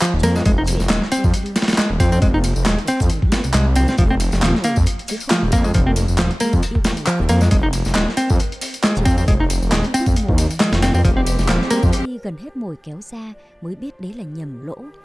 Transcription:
0.01 picked electric bass F3, clap, closed hi-hat, tambourine
0.13 detuned saw bass D#1
0.23 detuned saw bass F2, picked electric bass A#3, closed hi-hat, ride, tambourine
0.36 picked electric bass G#3, snare, tambourine
0.45 detuned saw bass F1, picked electric bass G#3, kick, closed hi-hat, tambourine
0.58 picked electric bass D#4
0.67 closed hi-hat, ride, tambourine
0.79 detuned saw bass F1, snare, tambourine
0.89 detuned saw bass D#1, picked electric bass G#3, snare, clap, closed hi-hat, tambourine
1.02 snare
1.12 picked electric bass C4, closed hi-hat, ride, tambourine
1.24 detuned saw bass F2, kick, tambourine
1.34 closed hi-hat, tambourine
1.46 closed hi-hat
1.56 snare, closed hi-hat, ride, tambourine
1.62 snare, closed hi-hat
1.68 snare, closed hi-hat, tambourine
1.73 snare, closed hi-hat
1.78 picked electric bass G#3, snare, clap, closed hi-hat, tambourine
1.90 detuned saw bass D#1
2.00 detuned saw bass F2, picked electric bass C4, kick, closed hi-hat, ride, tambourine
2.12 picked electric bass C4, tambourine
2.22 detuned saw bass F1, picked electric bass G#3, kick, closed hi-hat, tambourine
2.34 picked electric bass D#4
2.44 closed hi-hat, ride, tambourine
2.56 detuned saw bass F1, tambourine
2.66 detuned saw bass D#1, picked electric bass G#3, snare, clap, closed hi-hat, tambourine
2.78 closed hi-hat
2.87 picked electric bass C4, closed hi-hat, ride, tambourine
3.00 detuned saw bass F2, kick, tambourine
3.10 closed hi-hat, tambourine
3.22 kick
3.32 snare, closed hi-hat, ride, tambourine
3.44 detuned saw bass C2, closed hi-hat, tambourine
3.54 detuned saw bass C2, picked electric bass G#3, clap, closed hi-hat, tambourine
3.76 picked electric bass C4, closed hi-hat, ride, tambourine
3.88 picked electric bass C4, snare, tambourine
3.98 detuned saw bass F1, picked electric bass F3, kick, closed hi-hat, tambourine
4.10 picked electric bass C4
4.20 closed hi-hat, ride, tambourine
4.32 detuned saw bass F1, snare, tambourine
4.42 detuned saw bass D#1, picked electric bass F3, snare, clap, closed hi-hat, tambourine
4.55 snare
4.64 picked electric bass A#3, closed hi-hat, ride, tambourine
4.76 detuned saw bass F2, kick, tambourine
4.86 closed hi-hat, tambourine
4.99 closed hi-hat
5.08 open hi-hat, ride, tambourine
5.20 closed hi-hat, tambourine
5.30 picked electric bass F3, snare, clap, closed hi-hat, tambourine
5.42 detuned saw bass D#1
5.52 detuned saw bass F2, picked electric bass A#3, kick, closed hi-hat, ride, tambourine
5.64 picked electric bass G#3, tambourine
5.74 detuned saw bass F1, picked electric bass F3, kick, closed hi-hat, tambourine
5.87 picked electric bass C4
5.96 closed hi-hat, ride, tambourine
6.08 detuned saw bass F1, tambourine
6.18 detuned saw bass D#1, picked electric bass F3, snare, clap, closed hi-hat, tambourine
6.31 closed hi-hat
6.40 picked electric bass A#3, closed hi-hat, ride, tambourine
6.53 detuned saw bass F2, kick, tambourine
6.62 closed hi-hat, tambourine
6.75 kick
6.84 snare, closed hi-hat, ride, tambourine
6.97 closed hi-hat, tambourine
7.07 picked electric bass F3, clap, closed hi-hat, tambourine
7.19 detuned saw bass D#1
7.29 detuned saw bass F2, picked electric bass A#3, closed hi-hat, ride, tambourine
7.41 picked electric bass G#3, snare, tambourine
7.51 detuned saw bass F1, picked electric bass G#3, kick, closed hi-hat, tambourine
7.63 picked electric bass D#4
7.73 closed hi-hat, ride, tambourine
7.85 detuned saw bass F1, snare, tambourine
7.95 detuned saw bass D#1, picked electric bass G#3, snare, clap, closed hi-hat, tambourine
8.08 snare
8.17 picked electric bass C4, closed hi-hat, ride, tambourine
8.30 detuned saw bass F2, kick, tambourine
8.39 closed hi-hat, tambourine
8.52 closed hi-hat
8.61 open hi-hat, ride, tambourine
8.74 closed hi-hat, tambourine
8.83 picked electric bass G#3, snare, clap, closed hi-hat, tambourine
8.96 detuned saw bass D#1
9.05 detuned saw bass F2, picked electric bass C4, kick, closed hi-hat, ride, tambourine
9.18 picked electric bass C4, tambourine
9.28 detuned saw bass F1, picked electric bass G#3, kick, closed hi-hat, tambourine
9.40 picked electric bass D#4
9.50 closed hi-hat, ride, tambourine
9.62 detuned saw bass F1, tambourine
9.72 detuned saw bass D#1, picked electric bass G#3, snare, clap, closed hi-hat, tambourine
9.84 closed hi-hat
9.94 picked electric bass C4, closed hi-hat, ride, tambourine
10.06 detuned saw bass F2, kick, tambourine
10.16 closed hi-hat, tambourine
10.28 detuned saw bass D#2, kick
10.38 closed hi-hat, ride, tambourine
10.50 closed hi-hat, tambourine
10.60 picked electric bass G#3, snare, clap, closed hi-hat, tambourine
10.72 detuned saw bass F1, snare, closed hi-hat
10.82 picked electric bass C4, snare, closed hi-hat, ride, tambourine
10.94 detuned saw bass F2, picked electric bass C4, tambourine
11.04 detuned saw bass F1, string section F3 G#3 C4 G4, picked electric bass F3, kick, closed hi-hat, tambourine
11.17 picked electric bass C4
11.26 closed hi-hat, ride, tambourine
11.38 detuned saw bass F1, snare, tambourine
11.48 detuned saw bass D#1, picked electric bass F3, snare, clap, closed hi-hat, tambourine
11.61 snare
11.70 picked electric bass A#3, closed hi-hat, ride, tambourine
11.82 detuned saw bass F2, kick, tambourine
11.92 closed hi-hat, tambourine

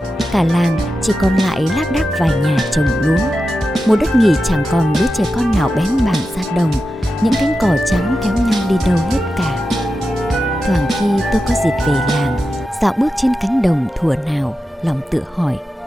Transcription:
Already playing: fingered electric bass A#1, clean electric guitar G3 C4 F4 A#4, synth keys G3 C4 D4 A#4, electric slide guitar A#4
0.04 closed hi-hat
0.17 fingered electric bass C2, clean electric guitar G3 C4 F4, snare
0.21 clean electric guitar A#4
0.33 clean electric guitar C4 F4 A#4
0.37 clean electric guitar G3
0.48 fingered electric bass A1, electric slide guitar D5, closed hi-hat
0.64 closed hi-hat
0.76 fingered electric bass A#1, clean electric guitar A#2 D3 G3 C4 F4 A#4, synth keys G3 C4 D4, kick, closed hi-hat
0.81 synth keys A#4
1.09 electric slide guitar A#4, closed hi-hat
1.22 clean electric guitar G3 C4 F4 A#4, kick, closed hi-hat
1.38 snare
1.66 fingered electric bass G1, clean electric guitar G3 C4 F4 A#4, electric slide guitar C5, closed hi-hat
1.83 closed hi-hat
1.96 fingered electric bass F2, kick, closed hi-hat
2.11 electric slide guitar D5, closed hi-hat
2.26 fingered electric bass G2, clean electric guitar G3 C4 F4 A#4, electric slide guitar A#4, kick, closed hi-hat
2.43 electric slide guitar C5, closed hi-hat
2.57 fingered electric bass A#2, clean electric guitar G3 C4 F4, electric slide guitar D5, snare
2.61 clean electric guitar A#4
2.72 clean electric guitar G3 C4 F4 A#4, electric slide guitar C5
2.86 fingered electric bass C2, synth keys G3 C4 D4 A#4, kick, closed hi-hat
3.02 electric slide guitar D5, closed hi-hat
3.14 fingered electric bass D2, clean electric guitar D3, synth keys G3 C4 D4, kick
3.18 clean electric guitar G3 C4 G4 A4, synth keys A4, closed hi-hat
3.32 electric slide guitar E5, closed hi-hat
3.48 electric slide guitar D5, closed hi-hat
3.61 clean electric guitar G4 A4, electric slide guitar C5, kick, closed hi-hat
3.65 clean electric guitar C4
3.75 snare, tambourine
3.91 electric slide guitar A4, closed hi-hat
4.04 fingered electric bass G1, clean electric guitar G3 C4 G4, electric slide guitar C5, kick, closed hi-hat
4.09 clean electric guitar A4
4.20 electric slide guitar C5, closed hi-hat
4.34 fingered electric bass A1, electric slide guitar A4, kick, closed hi-hat
4.49 electric slide guitar C5, closed hi-hat
4.64 fingered electric bass C2, clean electric guitar G3 C4 G4, electric slide guitar A4, closed hi-hat
4.68 clean electric guitar A4
4.80 electric slide guitar G4, closed hi-hat
4.94 fingered electric bass D2, clean electric guitar G3 C4 G4 A4, electric slide guitar C5, snare, tambourine
5.08 clean electric guitar A4, electric slide guitar A4, closed hi-hat
5.12 clean electric guitar C4 G4
5.23 fingered electric bass A#1, snare, closed hi-hat
5.38 electric slide guitar G4, closed hi-hat
5.52 fingered electric bass C2, clean electric guitar C3 E3 G3 D4, synth keys E3 C4 D4, kick, closed hi-hat
5.56 clean electric guitar E4 A4, electric slide guitar A4, synth keys A4
5.68 electric slide guitar C5, closed hi-hat
5.85 closed hi-hat
5.98 clean electric guitar D4 E4 A4, kick, closed hi-hat
6.02 clean electric guitar G3
6.13 snare, tambourine
6.28 closed hi-hat
6.42 fingered electric bass A1, clean electric guitar G3 D4, closed hi-hat
6.47 clean electric guitar E4 A4
6.59 closed hi-hat
6.72 kick, closed hi-hat
7.03 fingered electric bass G1, clean electric guitar G3 D4 E4, kick, closed hi-hat
7.07 clean electric guitar A4
7.18 closed hi-hat
7.32 fingered electric bass A1, clean electric guitar G3 D4 E4, electric slide guitar E5, snare, tambourine
7.36 clean electric guitar A4
7.45 clean electric guitar E4 A4, closed hi-hat
7.50 clean electric guitar G3 D4
7.61 fingered electric bass A1, synth keys E3 C4 D4 A4, electric slide guitar D5, closed hi-hat
7.77 closed hi-hat
7.90 fingered electric bass A#1, clean electric guitar A#2 D3 G3 C4, synth keys G3 C4 D4, kick, closed hi-hat
7.94 clean electric guitar F4, synth keys A#4, electric slide guitar A#4
8.23 closed hi-hat
8.36 clean electric guitar C4 F4, kick, closed hi-hat
8.40 clean electric guitar G3
8.51 snare, tambourine
8.80 fingered electric bass F1, clean electric guitar D3 G3 C4, electric slide guitar C5, kick, closed hi-hat
8.85 clean electric guitar F4
8.97 closed hi-hat
9.10 fingered electric bass F2, electric slide guitar A#4, kick, closed hi-hat
9.40 fingered electric bass A1, clean electric guitar D3 G3 C4, closed hi-hat
9.44 clean electric guitar F4
9.57 closed hi-hat
9.69 fingered electric bass A#1, clean electric guitar D3 G3 C4 F4, synth keys G3 C4 D4 A#4, snare, tambourine
9.75 electric slide guitar A4
9.84 clean electric guitar G3 C4 F4
10.00 fingered electric bass A#1, electric slide guitar A4, closed hi-hat
10.16 closed hi-hat
10.27 fingered electric bass C2, clean electric guitar C3 E3 B3 D4, synth keys D#3 C4 D4, kick, closed hi-hat
10.32 synth keys E3 B4, clean electric guitar G4, electric slide guitar B4
10.62 electric slide guitar C5, closed hi-hat
10.74 clean electric guitar B3 D4 G4, kick, closed hi-hat
10.90 electric slide guitar B4, snare, tambourine
11.18 fingered electric bass A1, clean electric guitar E3 B3 D4 G4, electric slide guitar D5, closed hi-hat
11.33 closed hi-hat
11.47 fingered electric bass G1, electric slide guitar E5, kick, closed hi-hat
11.78 fingered electric bass B1, clean electric guitar E3 B3 D4 G4, electric slide guitar B4, kick, closed hi-hat
11.94 closed hi-hat
12.07 clean electric guitar E3 B3 D4, synth keys E3 C4 D4 B4, snare, tambourine
12.11 clean electric guitar G4
12.21 fingered electric bass D2, clean electric guitar D4 G4
12.25 clean electric guitar B3
12.38 fingered electric bass C2, kick, closed hi-hat
12.53 closed hi-hat

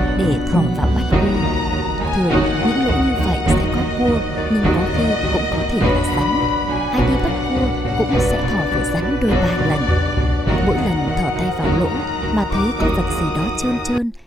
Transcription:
Already playing: viola section F#3 F#4, pipe organ B3 F#4 B4 F#5, french horn section D4, violin section D5 F#5, flute section D5, reverse cymbal
0.22 double bass section B1, cello section B2, viola section F3 F4, taiko mid
0.51 double bass section B1, cello section B2, viola section F#3 F#4, taiko high
0.82 double bass section B1, cello section B2, viola section D3 D4, taiko low
1.12 double bass section D#2, timpani D#3, cello section D#3, viola section F#3 D#4, french horn section F#3 D#4, pipe organ A#3 F#4 D#5 F#5, violin section F#4 A#5, flute section A#5, taiko, sub drop
1.41 double bass section D#2, cello section D#3, viola section F#3 D#4, violin section F4
1.71 double bass section D#2, cello section D#3, viola section F#3 D#4, violin section F#4
2.00 double bass section D#2, cello section D#3, viola section F#3 D#4, violin section D#4 G#5, flute section G#5
2.29 double bass section D#2, cello section D#3, viola section F#3 D#4, french horn section F#3 D#4, violin section F#4 F#5, flute section F#5, taiko
2.59 double bass section D#2, cello section D#3, viola section F#3 D#4, violin section F4
2.88 double bass section D#2, cello section D#3, viola section F#3 D#4, violin section F#4, taiko low
3.18 double bass section D#2, cello section D#3, viola section F#3 D#4, violin section D#4 F#5, flute section F#5, taiko low
3.46 double bass section D#2, cello section D#3, french horn section F#3 D#4, viola section F#3 D#4, violin section F#4 D#5, taiko
3.50 flute section D#5
3.76 double bass section D#2, cello section D#3, viola section F#3 D#4, violin section F4
4.06 double bass section D#2, cello section D#3, viola section F#3 D#4, violin section F#4
4.35 double bass section D#2, cello section D#3, viola section F#3 D#4, violin section D#4 D5, flute section D5
4.63 double bass section D#2, cello section D#3, french horn section F#3 D#4, viola section F#3 D#4, violin section F#4 D#5, flute section D#5, taiko
4.93 double bass section D#2, cello section D#3, viola section F#3 D#4, violin section F4
5.23 double bass section D#2, cello section D#3, viola section F#3 D#4, violin section F#4, taiko low
5.52 double bass section D#2, cello section D#3, viola section F#3 D#4, violin section D#4, taiko low
5.81 double bass section B1, cello section B2, french horn section F#3 D4, viola section F#3 D4, pipe organ D4 F#4 B4 F#5, violin section F#4 B4 B5, flute section B5, taiko
6.11 double bass section B1, cello section B2, viola section F#3 D4, violin section F4 A#4
6.40 double bass section B1, cello section B2, viola section F#3 D4, violin section F#4 B4
6.68 double bass section B1, cello section B2, viola section F#3 D4, violin section D4 F#4 G#5, flute section G#5
6.97 double bass section B1, cello section B2, french horn section F#3 D4, viola section F#3 D4, violin section F#4 B4 F#5, flute section F#5, taiko
7.26 double bass section B1, cello section B2, viola section F#3 D4, violin section F4 A#4
7.54 double bass section B1, cello section B2, viola section F#3 D4, violin section F#4 B4, taiko low
7.84 double bass section B1, cello section B2, viola section F#3 D4, violin section D4 F#4 F#5, flute section F#5, taiko low
8.11 double bass section B1, cello section B2, french horn section F#3 D4, viola section F#3 D4, violin section F#4 B4 D5, flute section D5, taiko
8.41 double bass section B1, cello section B2, viola section F#3 D4, violin section F4 A#4
8.71 double bass section B1, cello section B2, viola section F#3 D4, violin section F#4 B4
9.00 double bass section B1, cello section B2, viola section F#3 D4, violin section D4 F#4 B4, flute section B4
9.30 double bass section B1, cello section B2, viola section F#3 D4, french horn section F#3 D4, violin section F#4 B4 D5, flute section D5, taiko
9.59 double bass section B1, cello section B2, viola section F#3 D4, violin section F4 A#4, taiko mid
9.88 double bass section B1, cello section B2, viola section F#3 D4, violin section F#4 B4, taiko low-mid
10.17 double bass section B1, cello section B2, viola section F#3 D4, violin section D4 F#4, taiko low
10.45 double bass section D#2, timpani D#3, cello section D#3, french horn section F#3 A#3, viola section F#3 D#4, pipe organ D#4 F#4 A#4 F#5, violin section F#4 A#4 F#5, flute section F#5, taiko
10.76 double bass section D#2, cello section D#3, viola section F#3 D#4, violin section F4 G#4
11.04 double bass section D#2, cello section D#3, viola section F#3 D#4, violin section F#4 A#4
11.33 double bass section D#2, cello section D#3, viola section F#3 D#4, violin section D#4 F#4
11.62 double bass section D#2, cello section D#3, viola section F#3 D#4, french horn section F#3 A#3, violin section F#4 A#4 A#5, flute section A#5, taiko
11.92 double bass section D#2, cello section D#3, viola section F#3 D#4, violin section F4 G#4
12.21 double bass section D#2, cello section D#3, viola section F#3 D#4, violin section F#4 A#4, taiko low
12.49 double bass section D#2, cello section D#3, viola section F#3 D#4, violin section D#4 F#4 D6, flute section D6, taiko low
12.78 double bass section D#2, cello section D#3, viola section F#3 D#4, french horn section F#3 A#3, violin section F#4 A#4 D#6, flute section D#6, taiko
13.09 double bass section D#2, cello section D#3, viola section F#3 D#4, violin section F4 G#4
13.39 double bass section D#2, cello section D#3, viola section F#3 D#4, violin section F#4 A#4
13.67 double bass section D#2, cello section D#3, viola section F#3 D#4, violin section D#4 F#4

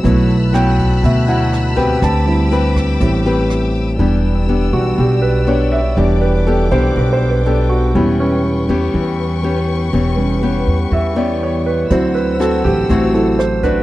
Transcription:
Already playing: string section E6
0.03 upright bass B1, nylon-string guitar B2 F#3 B3 E4, grand piano F#3 A3 B3 E4, string section A5 B5 F#6, kick, closed hi-hat
0.30 closed hi-hat
0.53 nylon-string guitar F#3 B3 E4, grand piano G5, cross-stick, closed hi-hat
0.79 kick, closed hi-hat
1.03 upright bass D2, nylon-string guitar B2, grand piano E5, kick, closed hi-hat
1.27 nylon-string guitar F#3 B3 E4, grand piano F#5, closed hi-hat
1.53 cross-stick, closed hi-hat
1.76 nylon-string guitar C4 G4 B4, grand piano G5, kick, closed hi-hat
2.01 upright bass D2, nylon-string guitar D3, string section G5 D6, grand piano A5, kick, cross-stick, closed hi-hat
2.26 grand piano G3 C4 E4, closed hi-hat
2.51 nylon-string guitar C4 G4 B4, closed hi-hat
2.76 kick, cross-stick, closed hi-hat
3.00 upright bass A1, nylon-string guitar A2, grand piano G3 B3 C4 E4, kick, closed hi-hat
3.25 nylon-string guitar C4 G4 B4, closed hi-hat
3.50 cross-stick, closed hi-hat
3.75 closed hi-hat
3.98 upright bass E1, nylon-string guitar E3 B3 D4 G4, grand piano G3 D4, string section D5 G5 E6
4.49 nylon-string guitar B3 D4 G4
4.72 upright bass B1, grand piano G3 D4 F#4
4.98 upright bass B1, nylon-string guitar B2, grand piano G4
5.22 grand piano B4
5.47 nylon-string guitar B3 D4 G4, grand piano C#5
5.72 grand piano E5
5.96 upright bass E1, nylon-string guitar E3 B3 D4 G4, grand piano G3 D4 D5, string section D6
6.21 grand piano B4
6.47 nylon-string guitar B3 D4 G4, grand piano A4
6.71 upright bass B1, nylon-string guitar B3 D4 G4, grand piano C5
6.96 upright bass B1, nylon-string guitar B2, grand piano B4
7.13 grand piano C5
7.29 grand piano B4
7.46 nylon-string guitar B3 D4 G4, grand piano A4
7.69 grand piano F#4
7.94 upright bass E1, nylon-string guitar E3 B3 C#4 G4, grand piano G3 B3 C#4 E4, string section B4 C#6
8.20 grand piano C#4
8.69 upright bass E2, nylon-string guitar B3 C#4 G4
8.94 upright bass E2, nylon-string guitar E3
9.43 nylon-string guitar B3 C#4 G4
9.93 upright bass E1, nylon-string guitar E3 B3 C#4 G4
10.16 grand piano G3 B3 C#4
10.43 nylon-string guitar B3 C#4 G4
10.67 upright bass E2
10.91 upright bass E2, nylon-string guitar E3, grand piano E5
11.16 nylon-string guitar B3 C#4 G4, grand piano D5
11.43 grand piano C#5
11.66 grand piano B4
11.90 upright bass D2, nylon-string guitar D3 C4 E4 F#4, grand piano F#3 C4 E4 C5, string section C5 F#5 E6, kick, closed hi-hat
12.14 grand piano B4, closed hi-hat
12.40 nylon-string guitar C4 E4 F#4, grand piano A4, cross-stick, closed hi-hat
12.64 upright bass A1, grand piano G4, kick, closed hi-hat
12.89 upright bass A1, nylon-string guitar A3 C4 E4 F#4, grand piano F#4, kick, closed hi-hat
13.13 grand piano F#3 C4 E4 A4, closed hi-hat
13.39 grand piano C5, cross-stick, closed hi-hat
13.63 nylon-string guitar A3 D4 F#4, grand piano B4, kick, closed hi-hat

